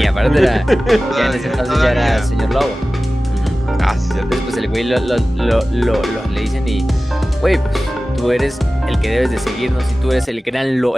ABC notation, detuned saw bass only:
X:1
M:4/4
L:1/16
Q:"Swing 16ths" 1/4=140
K:Bbmix
V:1 name="Detuned saw bass" clef=bass
B,,,6- B,,, F,,, F,,, z2 B,,, z4 | B,,,6- B,,, F,,, z2 B,,,6 | B,,,6- B,,, F,,, F,,, z2 B,,, z4 | B,,,6- B,,, F,,, z2 B,,,6 |
C,,6- C,, G,,, G,,, z2 C,, z4 | C,,6- C,, G,,, z2 C,,6 |]